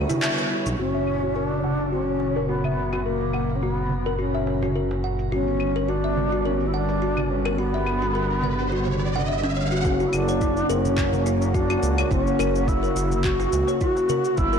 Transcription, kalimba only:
0.09 0.22 E4 loud
0.23 0.31 E5 medium
0.51 0.65 E4 medium
0.79 0.94 F#4 medium
0.94 1.21 E5 medium
1.23 1.35 F#4 medium
1.36 1.63 A#4 medium
1.64 1.91 F#5 medium
1.92 2.07 F#4 medium
2.36 2.48 A#4 medium
2.49 2.64 F#4 medium
2.65 2.91 E5 medium
2.93 3.05 F#4 medium
3.06 3.33 A#4 medium
3.34 3.61 F#5 medium
3.63 3.77 F#4 medium
4.06 4.18 A#4 medium
4.19 4.33 F#4 medium
4.35 4.61 E5 medium
4.63 4.75 F#4 medium
4.76 5.02 A#4 medium
5.04 5.31 F#5 medium
5.32 5.47 F#4 medium
5.76 5.88 A#4 medium
5.89 6.03 F#4 medium
6.04 6.31 E5 medium
6.32 6.44 F#4 medium
6.45 6.72 A#4 medium
6.74 7.01 F#5 medium
7.02 7.16 F#4 medium
7.46 7.58 A#4 loud
7.58 7.73 F#4 medium
7.74 8.01 E5 medium
8.02 8.14 F#4 medium
8.15 8.42 A#4 medium
8.44 8.70 F#5 medium
8.72 8.87 F#4 medium
9.16 9.23 F#5 medium
9.28 9.42 E5 medium
9.44 9.56 C#4 loud
9.57 9.71 C#5 medium
9.72 9.83 F#4 medium
9.84 9.98 F#4 medium
10.00 10.27 F#4 loud
10.29 10.40 C#5 medium
10.42 10.68 E4 medium
10.70 11.12 A#4 loud
11.13 11.21 A#4 medium
11.26 11.53 F#4 medium
11.54 11.68 F#4 loud
11.70 11.97 F#4 loud
11.98 12.10 C#5 medium
12.11 12.38 E4 medium
12.39 12.82 A#4 loud
12.83 12.90 A#4 medium
12.96 13.23 F#4 medium
13.24 13.38 F#4 loud
13.40 13.66 F#4 loud
13.68 13.80 C#5 medium
13.81 14.08 E4 medium
14.10 14.38 A#4 loud
14.53 14.58 A#4 medium

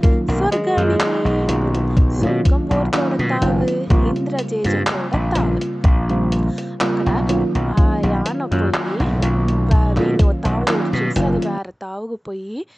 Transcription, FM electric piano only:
0.02 0.71 D#3 medium
0.02 0.71 F#3 medium
0.02 0.71 A#3 medium
0.02 0.71 C#4 medium
0.02 0.72 F4 loud
0.77 1.43 D#3 medium
0.77 1.43 F#3 medium
0.77 1.43 A#3 medium
0.77 1.43 C#4 medium
0.77 1.44 F4 medium
1.48 2.16 D#3 medium
1.48 2.16 F#3 medium
1.48 2.17 A#3 medium
1.48 2.17 C#4 medium
1.48 2.17 F4 medium
2.22 2.88 D#3 medium
2.22 2.88 F#3 medium
2.22 2.88 A#3 medium
2.22 2.88 C#4 medium
2.22 2.89 F4 loud
2.93 3.36 D#3 medium
2.93 3.36 F#3 medium
2.93 3.37 A#3 medium
2.93 3.37 C#4 medium
2.93 3.37 F4 loud
3.41 3.84 D#3 medium
3.41 3.85 F#3 medium
3.41 3.85 A#3 medium
3.41 3.85 C#4 medium
3.41 3.85 F4 loud
3.89 4.58 C#3 loud
3.89 4.58 G3 medium
3.89 4.58 A#3 medium
3.89 4.58 C4 medium
3.89 4.59 F4 loud
4.64 5.30 C#3 medium
4.64 5.30 G3 medium
4.64 5.30 A#3 medium
4.64 5.30 C4 medium
4.64 5.31 F4 medium
5.35 6.03 C#3 medium
5.35 6.04 G3 medium
5.35 6.04 A#3 medium
5.35 6.04 C4 medium
5.35 6.04 F4 medium
6.09 6.75 C#3 medium
6.09 6.75 G3 medium
6.09 6.75 A#3 medium
6.09 6.76 C4 medium
6.09 6.76 F4 loud
6.80 7.23 C#3 medium
6.80 7.23 G3 medium
6.80 7.24 A#3 medium
6.80 7.24 C4 medium
6.80 7.24 F4 loud
7.28 7.72 D#3 medium
7.28 7.72 F#3 medium
7.28 7.72 A#3 medium
7.28 7.72 C#4 medium
7.28 7.72 F4 loud
7.77 8.45 D#3 medium
7.77 8.45 F#3 medium
7.77 8.45 A#3 medium
7.77 8.46 C#4 medium
7.77 8.46 F4 loud
8.51 9.17 D#3 medium
8.51 9.17 F#3 medium
8.51 9.17 A#3 medium
8.51 9.17 C#4 medium
8.51 9.17 F4 medium
9.22 9.90 D#3 medium
9.22 9.90 F#3 medium
9.22 9.91 A#3 medium
9.22 9.91 C#4 medium
9.22 9.91 F4 medium
9.96 10.62 D#3 medium
9.96 10.62 F#3 medium
9.96 10.62 A#3 medium
9.96 10.62 C#4 medium
9.96 10.63 F4 loud
10.67 11.10 D#3 medium
10.67 11.11 F#3 medium
10.67 11.11 A#3 medium
10.67 11.11 C#4 medium
10.67 11.11 F4 loud
11.16 11.58 D#3 medium
11.16 11.58 F#3 medium
11.16 11.58 A#3 medium
11.16 11.58 C#4 medium
11.16 11.58 F4 loud

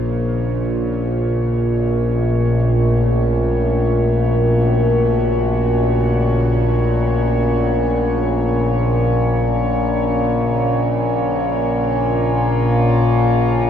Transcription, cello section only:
0.00 13.69 C#3 medium
0.00 1.05 A#3 medium
0.00 1.05 F4 medium
0.00 13.69 C#5 medium
2.08 8.94 A3 medium
4.06 8.95 F#4 medium
10.15 13.69 A#3 medium
11.96 13.69 F4 medium

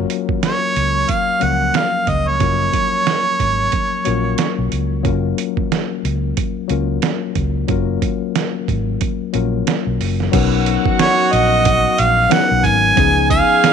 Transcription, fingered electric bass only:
0.77 1.03 C#2 medium
1.42 1.69 C#2 medium
2.08 2.43 C#2 medium
2.41 2.68 F#1 medium
3.40 3.67 G#1 medium
4.07 4.34 A#1 medium
4.59 4.70 B1 medium
4.72 5.07 C#2 medium
5.05 5.32 F#1 medium
6.05 6.32 C#2 medium
6.70 6.97 C#2 medium
7.36 7.63 C#2 medium
7.69 7.96 F#1 medium
8.69 8.96 G#1 medium
9.35 9.61 A#1 medium
9.87 9.98 B1 medium
10.01 10.28 F#1 medium
10.34 10.76 B1 medium
11.33 11.87 A#1 medium
11.99 12.26 A#1 loud
12.51 12.62 B1 medium
12.65 12.91 G#1 medium
12.98 13.40 C#2 loud

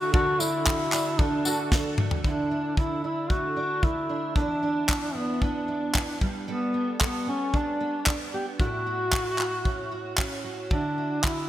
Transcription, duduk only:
0.00 0.13 F#4 loud
0.13 0.41 F#4 loud
0.40 1.22 E4 loud
1.20 1.72 D4 medium
2.25 2.74 D4 medium
2.78 3.02 E4 medium
3.04 3.32 E4 medium
3.30 3.85 F#4 medium
3.84 4.35 E4 medium
4.36 5.17 D4 medium
5.16 5.44 B3 medium
5.42 6.21 D4 medium
6.48 6.97 B3 medium
7.02 7.26 B3 medium
7.29 7.57 C#4 medium
7.56 8.08 D4 medium
8.34 8.46 G4 medium
8.60 10.14 F#4 loud
10.72 11.26 D4 loud
11.25 11.48 E4 medium

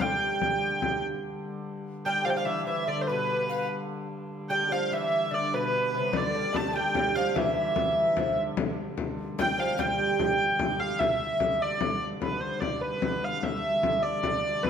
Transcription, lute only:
0.01 0.99 G3 medium
2.06 2.25 G3 medium
2.26 2.35 F3 medium
2.36 2.46 F3 medium
2.45 2.66 E3 medium
2.67 2.87 E3 medium
2.87 3.08 D3 medium
3.10 3.66 B2 medium
4.50 4.71 G3 medium
4.71 4.92 F3 medium
4.92 5.31 E3 medium
5.31 5.53 D3 medium
5.53 5.95 B2 medium
5.95 6.14 C3 medium
6.14 6.33 D3 medium
6.35 6.55 G3 medium
6.56 6.76 A3 medium
6.75 6.96 G3 medium
6.97 7.15 G3 medium
7.16 7.36 F3 medium
7.36 8.19 E3 medium
8.18 8.36 F3 medium
9.39 9.58 G3 medium
9.59 9.78 F3 medium
9.79 10.76 G3 medium

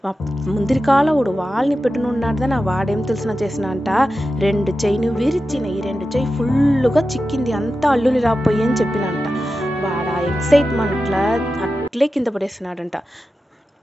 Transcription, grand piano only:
0.20 2.17 D2 soft
0.56 1.11 A3 soft
0.91 1.44 F#4 soft
1.24 1.76 A4 soft
1.57 2.09 D4 soft
1.90 2.42 A3 soft
2.22 4.13 D2 soft
2.55 3.07 A2 soft
2.87 3.39 F#4 soft
3.20 3.72 A4 soft
3.53 4.04 D4 soft
3.86 4.18 A3 soft
4.17 6.11 D2 soft
4.51 5.03 A3 soft
4.83 5.35 F#4 soft
5.15 5.68 A4 soft
5.49 6.02 D4 soft
5.81 6.35 A3 soft
6.14 8.21 D2 soft
6.48 7.03 A2 soft
6.83 7.39 F#4 soft
7.18 7.75 A4 soft
7.52 8.11 D4 soft
7.90 8.25 A3 soft
8.24 10.23 D2 soft
8.47 8.84 A3 soft
8.70 9.07 F#4 soft
8.92 9.29 A3 soft
9.14 9.51 D4 soft
9.38 9.74 A3 soft
9.60 9.96 F#4 soft
9.82 10.05 G4 soft
10.05 10.27 F#4 soft
10.27 11.88 D2 soft
10.50 10.85 B3 soft
10.71 11.06 G4 soft
10.94 11.29 B3 soft
11.16 11.51 E4 soft
11.39 11.74 B3 soft
11.60 11.88 G4 soft
11.81 11.88 A4 soft

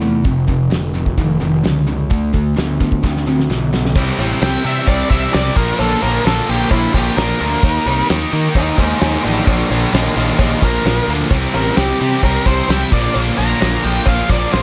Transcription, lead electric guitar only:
4.42 4.64 G5 loud
4.66 4.87 E5 medium
4.88 5.10 D5 medium
5.10 5.32 E5 medium
5.33 5.56 D5 loud
5.56 5.78 A#4 medium
5.80 6.02 A4 medium
6.03 6.25 A#4 medium
6.26 6.48 A4 medium
6.49 6.71 G4 loud
6.71 6.94 E4 medium
6.95 7.17 G4 medium
7.17 8.06 A#4 loud
8.56 8.77 D#4 loud
8.56 8.78 C5 loud
8.78 9.00 D#4 medium
8.78 9.01 C5 medium
9.01 9.22 D#4 medium
9.01 9.24 C5 medium
9.24 9.45 D4 medium
9.24 9.46 A#4 medium
9.46 9.68 D4 medium
9.46 9.69 A#4 medium
9.70 9.91 D4 medium
9.70 9.93 A#4 medium
9.94 10.15 A#3 medium
9.94 10.16 G4 medium
10.16 10.38 A#3 medium
10.16 10.39 G4 medium
10.40 10.61 A#3 medium
10.40 10.62 G4 loud
10.64 11.08 A#4 loud
11.55 11.77 A#4 medium
11.78 12.22 G4 medium
12.25 12.46 A#4 loud
12.46 12.68 C5 medium
12.71 12.92 G5 medium
12.93 13.15 D5 loud
13.38 13.82 A#5 loud
13.84 14.06 G5 loud
14.09 14.30 F5 loud
14.30 14.52 D5 medium
14.53 14.63 C5 medium

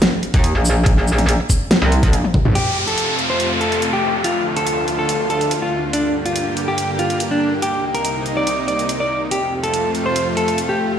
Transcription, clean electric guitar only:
2.55 2.77 G4 medium
2.87 3.16 A4 medium
3.30 3.51 C5 medium
3.61 3.82 A4 medium
3.93 4.15 G4 medium
4.24 4.46 F4 medium
4.57 4.85 A4 medium
4.99 5.20 A4 medium
5.30 5.51 A4 medium
5.62 5.84 F4 medium
5.93 6.15 D4 medium
6.26 6.54 F4 medium
6.68 6.89 G4 medium
6.99 7.20 F4 medium
7.31 7.53 D4 medium
7.62 7.84 G4 medium
7.95 8.23 A#4 medium
8.37 8.58 D5 medium
8.68 8.89 D5 medium
9.00 9.22 D5 medium
9.31 9.53 G4 medium
9.63 9.92 A4 medium
10.06 10.27 C5 medium
10.37 10.58 A4 medium
10.69 10.91 G4 medium

